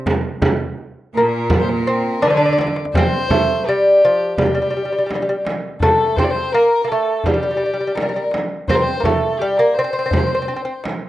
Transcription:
0.06 tombak dum medium
0.06 frame drum medium
0.24 tombak ka soft
0.42 tombak dum medium
0.42 frame drum medium
0.78 tombak ka soft
1.14 2.18 A#2 medium
1.14 1.87 A#3 medium
1.14 1.22 A#4 medium
1.14 tombak ka soft
1.21 1.30 A4 medium
1.29 1.60 A#4 medium
1.50 tombak dum medium
1.50 frame drum medium
1.61 1.70 C5 medium
1.69 2.24 A#4 medium
1.87 2.24 C4 medium
2.22 2.76 D3 medium
2.22 2.29 D4 medium
2.22 2.76 D5 medium
2.22 tombak tek medium
2.22 frame drum medium
2.30 2.36 D4 medium
2.30 tombak ka medium
2.37 2.44 D4 medium
2.37 tombak tek medium
2.45 2.51 D4 medium
2.45 tombak ka medium
2.53 2.59 D4 medium
2.58 2.67 D4 medium
2.58 tombak tek medium
2.58 frame drum medium
2.67 tombak ka medium
2.76 tombak tek medium
2.85 tombak ka medium
2.94 3.30 C4 medium
2.94 3.68 C5 medium
2.94 tombak dum medium
2.94 frame drum medium
3.30 3.67 A3 medium
3.30 tombak dum medium
3.30 frame drum medium
3.66 4.04 G3 medium
3.66 4.38 G4 medium
4.02 4.38 F3 medium
4.02 tombak ka soft
4.38 4.45 G3 medium
4.38 5.42 G4 medium
4.38 tombak dum medium
4.38 frame drum medium
4.46 4.52 G3 soft
4.55 4.61 G3 medium
4.62 4.68 G3 soft
4.70 4.75 G3 medium
4.77 4.83 G3 soft
4.85 4.91 G3 soft
4.92 4.97 G3 soft
4.98 5.05 G3 soft
5.06 5.13 G3 soft
5.06 tombak tek medium
5.11 frame drum medium
5.15 5.21 G3 medium
5.22 5.28 G3 soft
5.29 5.35 G3 medium
5.45 tombak tek medium
5.45 frame drum medium
5.63 tombak ka soft
5.80 6.15 A3 medium
5.80 6.18 A4 medium
5.80 tombak dum medium
5.80 frame drum medium
6.16 6.54 C4 medium
6.16 6.25 C5 medium
6.16 tombak dum medium
6.16 frame drum medium
6.24 6.32 D5 medium
6.30 6.54 C5 medium
6.53 6.83 A#3 medium
6.53 6.89 A#4 medium
6.84 6.90 A#3 medium
6.84 7.16 A4 medium
6.88 7.27 A3 medium
6.88 tombak ka soft
7.16 7.25 A4 medium
7.24 7.32 G3 medium
7.24 7.97 G4 medium
7.24 tombak dum medium
7.24 frame drum medium
7.34 7.40 G3 medium
7.43 7.48 G3 medium
7.51 7.56 G3 soft
7.57 7.63 G3 soft
7.66 7.71 G3 soft
7.74 7.79 G3 soft
7.80 7.86 G3 soft
7.87 7.93 G3 soft
7.95 8.01 G3 soft
7.95 8.32 A#4 medium
7.95 tombak tek medium
7.95 frame drum medium
8.02 8.08 G3 medium
8.09 8.15 G3 soft
8.16 8.22 G3 medium
8.31 tombak tek medium
8.31 frame drum medium
8.49 tombak ka soft
8.68 8.96 C4 medium
8.68 8.77 C5 medium
8.68 tombak dum medium
8.68 frame drum medium
8.75 8.83 A#4 medium
8.82 9.05 C5 medium
8.86 tombak ka soft
9.00 9.05 A#3 medium
9.00 9.40 A4 medium
9.00 tombak dum medium
9.05 9.42 A3 medium
9.05 frame drum medium
9.39 9.59 G3 medium
9.39 9.59 G4 medium
9.57 9.77 A#3 medium
9.57 9.75 A#4 medium
9.74 10.83 C5 medium
9.74 tombak ka soft
9.79 9.83 C4 medium
9.84 9.91 C4 medium
9.93 9.98 C4 medium
9.99 10.05 C4 medium
10.06 10.11 C4 medium
10.11 10.18 C4 medium
10.11 tombak dum medium
10.11 frame drum medium
10.19 10.25 C4 medium
10.27 10.33 C4 soft
10.35 10.41 C4 medium
10.42 10.47 C4 medium
10.48 10.55 C4 medium
10.56 10.64 C4 medium
10.65 10.72 C4 medium
10.84 tombak tek medium
10.84 frame drum medium

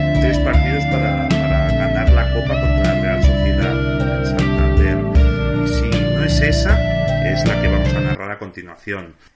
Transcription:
0.00 0.11 D2 medium
0.00 2.05 D3 medium
0.00 2.03 F3 medium
0.00 5.11 C4 medium
0.00 2.04 D4 medium
0.00 0.14 F4 medium
0.00 0.35 E5 medium
0.15 0.49 D2 medium
0.15 0.53 E4 medium
0.15 floor tom medium
0.35 0.54 D5 medium
0.35 floor tom medium
0.53 0.87 D2 medium
0.53 0.91 D4 medium
0.53 1.30 F5 medium
0.53 kick medium
0.91 1.26 D2 medium
0.91 1.30 C4 medium
1.30 1.64 D2 medium
1.30 1.67 A3 medium
1.30 2.10 E5 medium
1.30 snare medium
1.50 floor tom medium
1.69 2.03 A#1 medium
1.69 2.07 A3 medium
2.06 2.41 C2 loud
2.06 8.15 D3 medium
2.06 8.15 G3 medium
2.06 8.15 D4 medium
2.06 2.84 D4 medium
2.06 2.48 D5 medium
2.06 5.12 E5 medium
2.06 kick loud
2.06 floor tom loud
2.45 2.80 C2 medium
2.45 3.25 E5 medium
2.65 floor tom medium
2.84 3.18 C2 medium
2.84 3.22 F4 medium
2.84 snare medium
3.23 3.57 C2 medium
3.23 3.61 E4 medium
3.23 3.63 D5 medium
3.23 kick medium
3.23 floor tom medium
3.43 floor tom medium
3.61 3.95 C2 medium
3.61 3.99 D4 medium
3.61 4.41 A#4 medium
3.99 4.33 C2 medium
3.99 4.38 C4 medium
4.38 4.72 C2 medium
4.38 4.76 A3 medium
4.38 5.19 G4 medium
4.38 snare loud
4.58 floor tom medium
4.77 5.11 A1 medium
4.77 5.15 A3 medium
4.77 kick medium
5.15 5.49 A#1 loud
5.15 8.15 F3 medium
5.15 5.92 D4 medium
5.15 5.95 A#4 medium
5.15 kick loud
5.15 floor tom loud
5.53 5.87 A#1 medium
5.73 floor tom medium
5.91 6.25 A#1 medium
5.91 6.30 F4 medium
5.91 6.72 D5 medium
5.91 snare medium
6.30 6.64 A#1 medium
6.30 6.69 E4 medium
6.30 floor tom medium
6.50 floor tom medium
6.69 7.03 A#1 medium
6.69 7.07 D4 medium
6.69 7.47 E5 medium
6.69 kick medium
7.06 7.41 A#1 medium
7.06 7.46 C4 medium
7.45 7.79 A#1 medium
7.45 7.84 A#3 medium
7.45 7.86 D5 medium
7.45 snare medium
7.65 floor tom medium
7.84 8.15 C2 medium
7.84 8.15 A3 medium
7.84 8.15 C5 medium

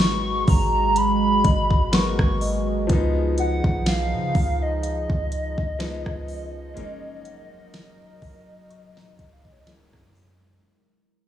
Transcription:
0.00 0.43 G#1 loud
0.00 1.87 F#3 medium
0.00 2.86 G#3 medium
0.00 1.88 A#3 medium
0.00 1.89 B3 medium
0.00 1.90 D#4 medium
0.00 2.86 F#4 medium
0.00 6.73 G#4 medium
0.00 0.51 C#6 loud
0.48 1.41 G#1 loud
0.48 0.99 A#5 loud
0.48 kick loud
0.48 open hi-hat medium
0.96 1.96 B5 loud
0.96 closed hi-hat medium
1.44 2.16 G#1 loud
1.44 2.40 D#5 medium
1.44 kick medium
1.44 closed hi-hat medium
1.71 kick medium
1.92 2.89 F#3 medium
1.92 2.89 A#3 soft
1.92 2.89 B3 soft
1.92 2.90 F#4 medium
1.92 2.68 C#6 loud
1.92 snare medium
1.92 closed hi-hat medium
2.19 2.87 G#1 loud
2.19 kick loud
2.19 cross-stick loud
2.41 3.34 D#5 medium
2.41 open hi-hat medium
2.87 3.61 C#2 loud
2.87 5.75 F3 medium
2.87 5.77 F3 medium
2.87 5.76 G#3 medium
2.87 5.76 B3 medium
2.87 5.77 D#4 medium
2.87 kick loud
2.87 closed hi-hat medium
2.93 5.77 D#4 medium
3.38 3.89 F#5 loud
3.38 closed hi-hat medium
3.64 4.14 B1 loud
3.64 kick loud
3.86 4.64 F5 loud
3.86 snare loud
3.86 closed hi-hat medium
4.13 4.34 C#3 loud
4.35 5.06 C#2 loud
4.35 kick loud
4.35 open hi-hat medium
4.62 9.34 D#5 loud
4.83 6.24 F5 medium
4.83 closed hi-hat medium
5.10 5.56 C#2 loud
5.10 kick medium
5.32 closed hi-hat medium
5.58 6.04 C#2 loud
5.58 kick medium
5.79 6.76 F3 medium
5.79 6.75 F3 medium
5.79 6.72 G#3 medium
5.79 6.77 B3 medium
5.79 6.76 C#4 medium
5.79 6.77 D#4 medium
5.79 snare loud
5.79 closed hi-hat medium
6.06 6.74 C#2 loud
6.06 kick medium
6.06 cross-stick loud
6.28 open hi-hat medium
6.74 8.18 F#1 loud
6.74 9.64 F#3 medium
6.74 9.62 G#3 medium
6.74 9.63 A#3 medium
6.74 9.64 C#4 medium
6.74 9.64 D#4 medium
6.74 10.60 A#4 medium
6.74 closed hi-hat medium
6.80 9.65 D#4 medium
7.25 10.11 F#5 medium
7.25 closed hi-hat medium
7.74 snare loud
7.74 closed hi-hat medium
8.22 9.15 F#1 loud
8.22 kick loud
8.22 open hi-hat soft
8.70 10.11 C#6 medium
8.70 closed hi-hat medium
8.97 snare medium
9.19 9.90 C#2 loud
9.19 kick medium
9.19 closed hi-hat medium
9.33 9.44 F5 medium
9.43 9.54 D#5 medium
9.43 kick medium
9.52 9.62 C#5 medium
9.60 9.68 D#5 medium
9.66 10.63 G#3 medium
9.66 10.64 A#3 medium
9.66 10.64 C#4 medium
9.66 10.63 E4 medium
9.66 10.65 E4 medium
9.66 snare loud
9.66 closed hi-hat medium
9.93 10.61 F#2 loud
9.93 kick medium
9.93 cross-stick loud
10.15 open hi-hat medium

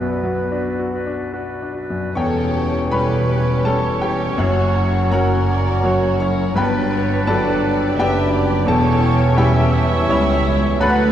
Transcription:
0.00 2.11 B1 soft
0.00 0.40 F#2 soft
0.00 1.30 B3 medium
0.09 0.51 F#4 soft
0.09 0.51 B4 soft
0.09 0.48 D5 soft
0.23 0.68 F#3 soft
0.50 0.96 D4 soft
0.50 0.92 F#4 soft
0.50 0.81 B4 soft
0.50 0.90 D5 soft
0.79 1.23 F#4 soft
0.91 1.33 F#4 soft
0.91 1.33 B4 soft
0.91 1.32 D5 soft
1.07 1.50 D4 soft
1.33 1.78 F#4 soft
1.33 1.74 F#4 soft
1.33 1.74 B4 soft
1.33 1.73 D5 soft
1.62 2.06 D4 soft
1.74 2.15 F#4 soft
1.74 2.15 B4 soft
1.74 2.14 D5 soft
1.90 2.16 F#2 soft
2.14 4.35 E1 soft
2.14 4.34 E2 medium
2.14 4.35 E2 medium
2.14 4.34 E3 soft
2.14 4.34 G3 soft
2.14 4.34 C#4 soft
2.14 6.58 C#4 soft
2.14 2.88 A4 soft
2.14 2.52 A4 medium
2.14 4.34 C#5 medium
2.14 2.88 C#5 medium
2.14 6.52 C#5 soft
2.14 2.89 C#5 medium
2.14 4.09 G5 soft
2.14 2.89 G5 medium
2.14 2.88 C#6 medium
2.54 2.92 G4 soft
2.91 3.61 G3 soft
2.91 3.62 C#4 soft
2.91 3.28 G4 soft
2.91 3.28 A4 soft
2.91 3.61 B4 medium
2.91 3.65 B4 medium
2.91 3.62 C#5 soft
2.91 3.61 B5 medium
3.28 4.36 G4 soft
3.28 3.65 B4 medium
3.65 4.35 G3 soft
3.65 4.35 C#4 soft
3.65 4.02 A4 medium
3.65 4.00 A4 soft
3.65 5.11 C#5 medium
3.65 4.35 C#5 soft
3.65 3.99 A5 medium
4.01 4.38 G4 medium
4.01 4.36 G4 soft
4.01 4.36 G5 medium
4.37 6.52 F#1 medium
4.37 6.52 F#2 medium
4.37 8.36 F#3 soft
4.37 5.11 F#3 soft
4.37 5.11 C#4 soft
4.37 5.11 F#4 medium
4.37 4.75 F#4 medium
4.37 5.08 F#4 soft
4.37 5.10 C#5 medium
4.37 5.08 C#5 soft
4.37 5.08 F#5 medium
4.37 6.53 F#5 medium
4.76 5.12 E4 medium
5.11 5.80 F#3 soft
5.11 6.54 F#3 medium
5.11 6.54 C#4 medium
5.11 5.83 F#4 soft
5.11 5.80 F#4 soft
5.11 5.48 A#4 medium
5.11 6.20 A#4 medium
5.11 6.17 A#4 medium
5.11 6.53 C#5 medium
5.11 5.80 C#5 medium
5.11 6.17 F#5 medium
5.11 6.16 A#5 medium
5.47 5.83 D5 medium
5.83 6.52 F#3 soft
5.83 6.19 F#4 medium
5.83 6.52 F#4 soft
5.83 6.20 C#5 medium
5.83 6.20 C#5 soft
6.20 6.56 E4 medium
6.20 6.55 A#4 medium
6.20 6.55 C#5 medium
6.20 6.54 C#5 medium
6.20 6.53 C#6 medium
6.55 8.62 G1 medium
6.55 7.98 G1 medium
6.55 8.62 G2 medium
6.55 7.98 G2 medium
6.55 7.95 F#3 medium
6.55 7.95 D4 medium
6.55 7.26 D4 medium
6.55 8.40 D4 medium
6.55 7.94 B4 medium
6.55 8.36 B4 soft
6.55 6.92 B4 medium
6.55 7.28 B4 medium
6.55 7.24 B4 medium
6.55 10.80 G5 medium
6.55 7.24 G5 medium
6.55 7.24 B5 medium
6.92 7.27 C#5 medium
7.27 7.94 F#3 soft
7.27 7.94 D4 soft
7.27 7.63 E4 medium
7.27 7.98 A4 medium
7.27 7.94 A4 medium
7.27 7.94 B4 medium
7.27 7.96 D5 medium
7.27 7.93 A5 medium
7.63 8.67 D4 medium
7.97 8.65 F#1 medium
7.97 8.65 F#2 medium
7.97 8.63 F#3 medium
7.97 8.66 F#3 medium
7.97 8.66 D4 medium
7.97 8.63 D4 medium
7.97 8.66 G4 medium
7.97 8.64 G4 medium
7.97 8.65 B4 medium
7.97 8.63 B4 medium
7.97 8.64 D5 medium
7.97 8.32 E5 medium
7.97 8.63 G5 medium
8.31 8.66 D5 medium
8.65 10.76 E1 medium
8.65 10.09 E1 medium
8.65 10.09 E2 medium
8.65 10.76 E2 medium
8.65 10.76 E3 medium
8.65 9.21 E3 medium
8.65 10.76 C#4 medium
8.65 9.21 C#4 medium
8.65 9.36 C#4 medium
8.65 9.36 A4 medium
8.65 9.34 A4 medium
8.65 9.35 C#5 medium
8.65 9.37 C#5 medium
8.65 10.76 C#5 medium
8.65 9.34 A5 medium
9.37 10.78 E3 medium
9.37 10.05 G3 medium
9.37 10.77 C#4 medium
9.37 9.73 C#4 medium
9.37 10.05 E4 medium
9.37 10.09 G4 medium
9.37 10.06 G4 medium
9.37 10.77 C#5 medium
9.37 10.05 C#5 medium
9.37 10.80 E5 medium
9.37 10.06 E5 medium
9.37 10.05 G5 medium
9.73 10.80 E4 medium
10.09 10.80 C#2 medium
10.09 10.76 G3 medium
10.09 10.76 E4 medium
10.09 10.77 C#5 medium
10.79 11.12 D2 medium
10.79 11.12 D3 medium
10.79 11.06 F#3 medium
10.79 11.12 F#3 medium
10.79 11.12 D4 medium
10.79 11.05 D4 medium
10.79 11.12 F#4 medium
10.79 11.12 B4 medium
10.79 11.05 B4 medium
10.79 11.12 B4 medium
10.79 11.12 F#5 medium
10.79 11.12 B5 medium

